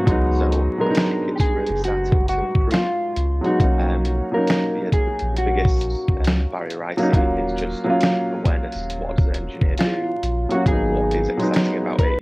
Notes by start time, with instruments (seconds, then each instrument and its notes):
Already playing: clean electric guitar F#4
0.06 sub bass C#2, upright piano F#3 G#3 B3, kick, closed hi-hat
0.11 upright piano D#4
0.52 closed hi-hat
0.78 upright piano F#3 G#3 B3, clean electric guitar A#4
0.84 upright piano D4
0.90 upright piano D#4
0.95 finger snap, snare, closed hi-hat
1.36 clean electric guitar G4
1.40 clean electric guitar G#4, kick, closed hi-hat
1.66 sub bass F#1, closed hi-hat
1.84 clean electric guitar F#4, closed hi-hat
2.12 kick
2.28 clean electric guitar F#4, closed hi-hat
2.55 sub bass G#1, kick
2.71 clean electric guitar F4, finger snap, snare, closed hi-hat
3.17 sub bass C#2, closed hi-hat
3.41 upright piano F#3 G#3 B3, closed hi-hat
3.46 upright piano D#4, clean electric guitar F#4
3.58 sub bass B1, upright piano F#3 A#3 C#4, kick, closed hi-hat
3.64 upright piano D#4
4.05 closed hi-hat
4.32 upright piano F#3 A#3 C#4, clean electric guitar A#4
4.37 upright piano D#4
4.47 finger snap, snare, closed hi-hat
4.93 clean electric guitar G#4, kick, closed hi-hat
5.19 sub bass A#1, closed hi-hat
5.37 clean electric guitar F#4, closed hi-hat
5.65 kick
5.81 closed hi-hat
6.08 sub bass C#2, kick
6.24 finger snap, snare, closed hi-hat
6.70 closed hi-hat
6.97 upright piano F#3 A#3 C#4, closed hi-hat
7.02 upright piano D#4
7.12 sub bass D#1, upright piano F#3 A#3 C#4, kick, closed hi-hat
7.17 upright piano F4
7.58 closed hi-hat
7.84 upright piano F#3 A#3 C#4
7.90 upright piano F4
8.01 finger snap, snare, closed hi-hat
8.46 kick, closed hi-hat
8.72 sub bass D#1, closed hi-hat
8.90 closed hi-hat
9.18 kick
9.34 closed hi-hat
9.61 sub bass F1, kick
9.78 clean electric guitar F4, finger snap, snare, closed hi-hat
10.23 sub bass A#1, closed hi-hat
10.49 upright piano F#3 A#3 C#4, clean electric guitar F#4, closed hi-hat
10.55 upright piano F#4
10.66 sub bass G#1, upright piano F#3 A#3 B3, clean electric guitar G#4, kick, closed hi-hat
10.72 upright piano D#4
11.11 closed hi-hat
11.37 upright piano F#3 G#3 B3, closed hi-hat
11.42 upright piano D#4
11.53 finger snap, snare, closed hi-hat
11.99 clean electric guitar B4, kick, closed hi-hat